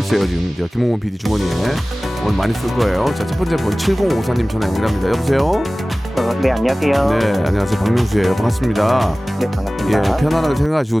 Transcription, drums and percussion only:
0.22 kick, snare
1.25 kick, crash, tambourine, shaker
1.39 closed hi-hat, shaker
1.51 open hi-hat, shaker
1.65 closed hi-hat, shaker
1.77 kick, clap, tambourine, shaker
1.91 closed hi-hat, shaker
2.03 open hi-hat, tambourine, shaker
2.17 closed hi-hat, shaker
2.29 kick, tambourine, shaker
2.43 closed hi-hat, shaker
2.55 open hi-hat, tambourine, shaker
2.68 closed hi-hat, shaker
2.81 kick, clap, tambourine, shaker
2.95 closed hi-hat, shaker
3.06 open hi-hat, tambourine, shaker
3.21 closed hi-hat, shaker
3.32 kick, tambourine, shaker
3.46 closed hi-hat, shaker
3.58 open hi-hat, shaker
3.72 closed hi-hat, shaker
3.84 kick, clap, tambourine, shaker
3.98 closed hi-hat, shaker
4.10 open hi-hat, tambourine, shaker
4.24 closed hi-hat, shaker
4.36 kick, tambourine, shaker
4.50 closed hi-hat, shaker
4.62 open hi-hat, tambourine, shaker
4.75 closed hi-hat, shaker
4.87 kick, clap, tambourine, shaker
5.01 closed hi-hat, shaker
5.14 open hi-hat, tambourine, shaker
5.27 closed hi-hat, shaker
5.39 kick, tambourine, shaker
5.53 closed hi-hat, shaker
5.65 open hi-hat, tambourine, shaker
5.79 closed hi-hat, shaker
5.91 kick, clap, tambourine, shaker
6.05 closed hi-hat, shaker
6.17 open hi-hat, tambourine, shaker
6.31 closed hi-hat, shaker
6.43 kick, tambourine, shaker
6.57 closed hi-hat, shaker
6.69 open hi-hat, tambourine, shaker
6.82 closed hi-hat, shaker
6.94 kick, clap, tambourine, shaker
7.08 closed hi-hat, shaker
7.20 open hi-hat, tambourine, shaker
7.35 closed hi-hat, shaker
7.46 kick, tambourine, shaker
7.60 closed hi-hat, shaker
7.72 open hi-hat, tambourine, shaker
7.86 closed hi-hat, shaker
7.98 kick, clap, tambourine, shaker
8.12 closed hi-hat, shaker
8.24 open hi-hat, tambourine, shaker
8.38 closed hi-hat, shaker
8.50 kick, tambourine, shaker
8.64 closed hi-hat, shaker
8.75 open hi-hat, tambourine, shaker
8.89 closed hi-hat, shaker
9.01 kick, clap, tambourine, shaker
9.15 closed hi-hat, shaker
9.27 open hi-hat, tambourine, shaker
9.41 closed hi-hat, shaker
9.53 kick, tambourine, shaker
9.67 closed hi-hat, shaker
9.79 open hi-hat, shaker
9.93 closed hi-hat, shaker
10.05 kick, clap, tambourine, shaker
10.19 closed hi-hat, shaker
10.31 open hi-hat, tambourine, shaker
10.44 closed hi-hat, shaker
10.57 kick, tambourine, shaker

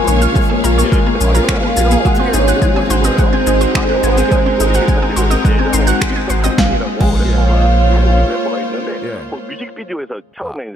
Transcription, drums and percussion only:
0.08 shaker
0.22 shaker
0.36 kick, shaker
0.64 shaker
0.79 shaker
0.92 kick, shaker
1.21 shaker
1.35 shaker
1.49 finger snap, kick, shaker
1.77 shaker
1.91 shaker
2.05 kick, shaker
2.34 shaker
2.48 shaker
2.62 kick, shaker
2.90 shaker
3.04 shaker
3.18 kick, shaker
3.47 shaker
3.61 shaker
3.75 finger snap, kick, shaker
4.03 shaker
4.18 shaker
4.32 kick, shaker
4.60 shaker
4.74 shaker
4.88 kick, shaker
5.17 shaker
5.31 shaker
5.45 kick, shaker
5.73 shaker
5.87 shaker
6.01 finger snap, kick, shaker
6.30 shaker
6.44 shaker
6.58 kick, snare
7.01 kick, crash

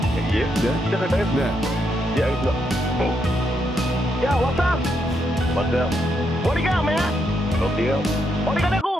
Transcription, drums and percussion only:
0.02 kick, open hi-hat
0.30 kick
0.56 snare, open hi-hat, tambourine
0.70 snare
1.10 kick, open hi-hat
1.23 snare
1.63 snare, open hi-hat, tambourine
2.17 kick, open hi-hat
2.44 kick
2.71 snare, open hi-hat, tambourine
2.84 snare
3.24 kick, open hi-hat
3.77 snare, open hi-hat, tambourine
4.31 kick, open hi-hat
4.58 kick
4.84 snare, open hi-hat, tambourine
5.37 kick, open hi-hat
5.51 snare
5.92 snare, open hi-hat, tambourine
6.45 kick, open hi-hat
6.72 kick
6.97 snare, open hi-hat, tambourine
7.12 snare
7.52 kick, open hi-hat
8.05 snare, open hi-hat, tambourine
8.59 kick, open hi-hat

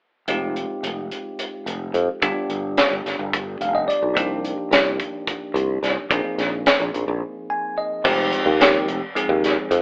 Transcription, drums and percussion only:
0.28 closed hi-hat
0.56 closed hi-hat
0.84 closed hi-hat
1.11 closed hi-hat
1.39 closed hi-hat
1.67 closed hi-hat
1.94 closed hi-hat
2.22 kick, closed hi-hat
2.50 closed hi-hat
2.77 snare, closed hi-hat
3.06 snare, closed hi-hat
3.33 kick, closed hi-hat
3.61 closed hi-hat
3.90 closed hi-hat
4.17 kick, closed hi-hat
4.45 closed hi-hat
4.73 snare, closed hi-hat
5.00 kick, closed hi-hat
5.27 kick, closed hi-hat
5.56 closed hi-hat
5.84 snare, closed hi-hat
6.11 kick, closed hi-hat
6.39 snare, closed hi-hat
6.66 snare, closed hi-hat
6.94 closed hi-hat
8.05 kick, crash
8.33 closed hi-hat
8.61 snare, closed hi-hat
8.88 closed hi-hat
9.16 closed hi-hat
9.44 snare, closed hi-hat
9.71 closed hi-hat

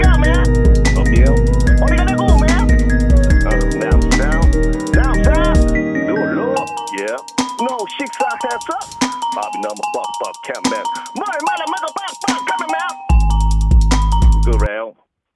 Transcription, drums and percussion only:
0.04 kick, closed hi-hat
0.14 closed hi-hat
0.24 closed hi-hat
0.34 closed hi-hat
0.45 closed hi-hat
0.55 closed hi-hat
0.65 kick, closed hi-hat
0.75 closed hi-hat
0.85 snare, clap, closed hi-hat
0.96 closed hi-hat
1.06 closed hi-hat
1.16 kick, closed hi-hat
1.26 closed hi-hat
1.37 closed hi-hat
1.47 closed hi-hat
1.53 closed hi-hat
1.60 closed hi-hat
1.67 kick, closed hi-hat
1.78 closed hi-hat
1.88 closed hi-hat
1.98 closed hi-hat
2.08 closed hi-hat
2.18 closed hi-hat
2.28 kick, closed hi-hat, open hi-hat
2.39 closed hi-hat
2.49 snare, clap, closed hi-hat
2.59 closed hi-hat
2.69 kick, closed hi-hat
2.79 closed hi-hat
2.90 closed hi-hat
3.00 closed hi-hat
3.10 kick, closed hi-hat
3.17 closed hi-hat
3.24 closed hi-hat
3.30 kick, closed hi-hat
3.41 closed hi-hat
3.51 closed hi-hat
3.61 closed hi-hat
3.71 closed hi-hat
3.81 closed hi-hat
3.92 kick, closed hi-hat
4.02 closed hi-hat
4.12 snare, clap, closed hi-hat
4.22 closed hi-hat
4.32 closed hi-hat
4.42 kick, closed hi-hat
4.53 closed hi-hat
4.63 closed hi-hat
4.73 closed hi-hat
4.80 closed hi-hat
4.87 closed hi-hat
4.94 kick, closed hi-hat
5.04 closed hi-hat
5.14 closed hi-hat
5.24 kick, closed hi-hat
5.35 closed hi-hat
5.45 closed hi-hat
5.55 kick, closed hi-hat, open hi-hat
5.62 closed hi-hat
5.68 closed hi-hat
6.57 closed hi-hat
6.67 closed hi-hat
6.78 closed hi-hat
6.87 closed hi-hat
6.98 closed hi-hat
7.08 closed hi-hat
7.18 closed hi-hat
7.28 closed hi-hat
7.38 snare, clap, closed hi-hat
7.49 closed hi-hat
7.59 closed hi-hat
7.69 closed hi-hat
7.79 closed hi-hat
7.90 closed hi-hat
8.00 closed hi-hat
8.06 closed hi-hat
8.13 closed hi-hat
8.20 closed hi-hat
8.31 closed hi-hat
8.41 closed hi-hat
8.51 closed hi-hat
8.61 closed hi-hat
8.71 closed hi-hat
8.81 closed hi-hat, open hi-hat
8.92 closed hi-hat
9.02 snare, clap, closed hi-hat
9.12 closed hi-hat
9.22 closed hi-hat
9.32 closed hi-hat
9.43 closed hi-hat
9.53 closed hi-hat
9.63 closed hi-hat
9.70 closed hi-hat
9.77 closed hi-hat
9.83 closed hi-hat
9.94 closed hi-hat
10.04 closed hi-hat
10.14 closed hi-hat
10.24 closed hi-hat
10.34 closed hi-hat
10.45 closed hi-hat
10.55 closed hi-hat
10.65 snare, clap, closed hi-hat
10.75 closed hi-hat
10.85 closed hi-hat
10.95 closed hi-hat
11.06 closed hi-hat
11.16 closed hi-hat
11.26 closed hi-hat
11.33 closed hi-hat
11.40 closed hi-hat
11.47 closed hi-hat
11.57 closed hi-hat
11.67 closed hi-hat
11.77 closed hi-hat
11.88 closed hi-hat
11.98 closed hi-hat
12.08 closed hi-hat, open hi-hat
12.15 closed hi-hat
12.21 closed hi-hat
12.28 snare, clap, closed hi-hat
12.39 closed hi-hat
12.48 closed hi-hat
12.59 closed hi-hat
12.69 closed hi-hat
12.80 closed hi-hat
12.89 closed hi-hat
13.10 kick, closed hi-hat
13.20 closed hi-hat
13.31 closed hi-hat
13.41 closed hi-hat
13.51 closed hi-hat
13.61 closed hi-hat
13.71 kick, closed hi-hat
13.81 closed hi-hat
13.92 snare, clap, closed hi-hat
14.02 closed hi-hat
14.12 closed hi-hat
14.22 kick, closed hi-hat
14.32 closed hi-hat
14.43 closed hi-hat
14.53 closed hi-hat
14.60 closed hi-hat

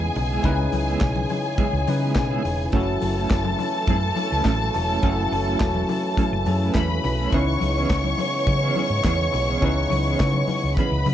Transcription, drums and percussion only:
0.15 open hi-hat, muted conga, low conga
0.44 kick, closed hi-hat, muted conga
0.72 open hi-hat, high conga
1.01 kick, snare, clap, closed hi-hat
1.16 high conga
1.29 open hi-hat, muted conga, high conga, low conga
1.58 kick, closed hi-hat, muted conga, high conga
1.87 open hi-hat, muted conga, high conga
2.16 kick, snare, clap, closed hi-hat
2.45 open hi-hat, low conga
2.72 kick, closed hi-hat, muted conga
3.01 open hi-hat, high conga
3.30 kick, snare, clap, closed hi-hat
3.45 high conga
3.59 open hi-hat, high conga, low conga
3.88 kick, closed hi-hat, muted conga, high conga
4.16 open hi-hat, muted conga, high conga
4.45 kick, snare, clap, closed hi-hat, muted conga
4.74 open hi-hat, low conga
5.03 kick, closed hi-hat
5.32 open hi-hat, high conga
5.60 kick, snare, clap, closed hi-hat, muted conga
5.75 high conga
5.89 open hi-hat, muted conga, high conga, low conga
6.17 kick, closed hi-hat, high conga
6.46 open hi-hat, muted conga, high conga
6.75 kick, snare, clap, closed hi-hat
7.04 open hi-hat, muted conga, low conga
7.32 kick, closed hi-hat
7.60 open hi-hat, high conga
7.90 kick, snare, clap, closed hi-hat, muted conga
8.04 high conga
8.18 open hi-hat, muted conga, high conga, low conga
8.47 kick, closed hi-hat, muted conga, high conga
8.76 open hi-hat, muted conga, high conga
9.04 kick, snare, clap, closed hi-hat
9.33 open hi-hat, muted conga, low conga
9.62 kick, closed hi-hat
9.90 open hi-hat, muted conga, high conga
10.19 kick, snare, clap, closed hi-hat, muted conga
10.33 high conga
10.48 open hi-hat, muted conga, high conga, low conga
10.77 kick, closed hi-hat, high conga
11.06 open hi-hat, muted conga, high conga

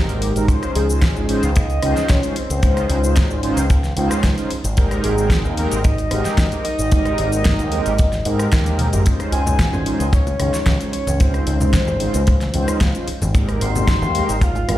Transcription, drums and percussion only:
0.09 closed hi-hat, shaker
0.22 open hi-hat
0.36 closed hi-hat, shaker
0.48 kick, closed hi-hat, shaker
0.63 cross-stick, closed hi-hat, shaker
0.75 open hi-hat
0.90 shaker
1.02 kick, snare, closed hi-hat, shaker
1.16 shaker
1.29 open hi-hat
1.43 closed hi-hat, shaker
1.56 kick, closed hi-hat, shaker
1.70 closed hi-hat, shaker
1.83 cross-stick, open hi-hat
1.97 snare, closed hi-hat, shaker
2.09 kick, snare, closed hi-hat, shaker
2.23 closed hi-hat, shaker
2.36 open hi-hat
2.50 closed hi-hat, shaker
2.63 kick, closed hi-hat, shaker
2.77 cross-stick, closed hi-hat, shaker
2.90 open hi-hat
3.04 shaker
3.16 kick, snare, closed hi-hat, shaker
3.30 shaker
3.43 open hi-hat
3.57 closed hi-hat, shaker
3.70 kick, closed hi-hat, shaker
3.84 snare, closed hi-hat, shaker
3.97 open hi-hat
4.11 cross-stick, closed hi-hat, shaker
4.24 kick, snare, closed hi-hat, shaker
4.38 closed hi-hat, shaker
4.51 open hi-hat
4.64 closed hi-hat, shaker
4.77 kick, closed hi-hat, shaker
4.91 cross-stick, closed hi-hat, shaker
5.04 open hi-hat
5.18 shaker
5.30 kick, snare, closed hi-hat, shaker
5.45 shaker
5.57 open hi-hat
5.72 closed hi-hat, shaker
5.84 kick, closed hi-hat, shaker
5.98 closed hi-hat, shaker
6.11 cross-stick, open hi-hat
6.25 snare, closed hi-hat, shaker
6.38 kick, snare, closed hi-hat, shaker
6.52 closed hi-hat, shaker
6.65 open hi-hat
6.79 closed hi-hat, shaker
6.92 kick, closed hi-hat, shaker
7.05 cross-stick, closed hi-hat, shaker
7.18 open hi-hat
7.32 closed hi-hat, shaker
7.45 kick, snare, closed hi-hat, shaker
7.59 closed hi-hat, shaker
7.72 open hi-hat
7.86 closed hi-hat, shaker
7.98 kick, closed hi-hat, shaker
8.13 snare, closed hi-hat, shaker
8.25 open hi-hat
8.39 cross-stick, closed hi-hat, shaker
8.52 kick, snare, closed hi-hat, shaker
8.66 closed hi-hat, high tom, shaker
8.79 open hi-hat, mid tom
8.93 closed hi-hat, mid tom, shaker
9.06 kick, closed hi-hat, shaker
9.20 cross-stick, closed hi-hat, shaker
9.32 open hi-hat
9.47 low conga, shaker
9.59 kick, snare, closed hi-hat, shaker
9.73 high bongo, high conga, shaker
9.86 open hi-hat
10.00 closed hi-hat, shaker
10.13 kick, closed hi-hat, shaker
10.27 closed hi-hat, high bongo, shaker
10.40 cross-stick, open hi-hat, high conga
10.54 snare, closed hi-hat, shaker
10.66 kick, snare, closed hi-hat, shaker
10.81 closed hi-hat, shaker
10.93 open hi-hat
11.07 closed hi-hat, high conga, shaker
11.20 kick, closed hi-hat, shaker
11.34 cross-stick, closed hi-hat, shaker
11.47 open hi-hat
11.61 low conga, shaker
11.73 kick, snare, closed hi-hat, shaker
11.87 high bongo, high conga, shaker
12.00 open hi-hat
12.14 closed hi-hat, shaker
12.27 kick, closed hi-hat, shaker
12.41 snare, closed hi-hat, high bongo, shaker
12.54 open hi-hat, high conga
12.68 cross-stick, closed hi-hat, shaker
12.81 kick, snare, closed hi-hat, shaker
12.95 closed hi-hat, shaker
13.08 open hi-hat
13.22 closed hi-hat, high conga, shaker
13.35 kick, closed hi-hat, shaker
13.49 cross-stick, closed hi-hat, shaker
13.61 open hi-hat
13.76 low conga, shaker
13.88 kick, snare, closed hi-hat, shaker
14.02 high bongo, high conga, shaker
14.15 open hi-hat
14.29 closed hi-hat, shaker
14.41 kick, closed hi-hat, shaker
14.55 closed hi-hat, high bongo, shaker
14.69 cross-stick, open hi-hat, high conga

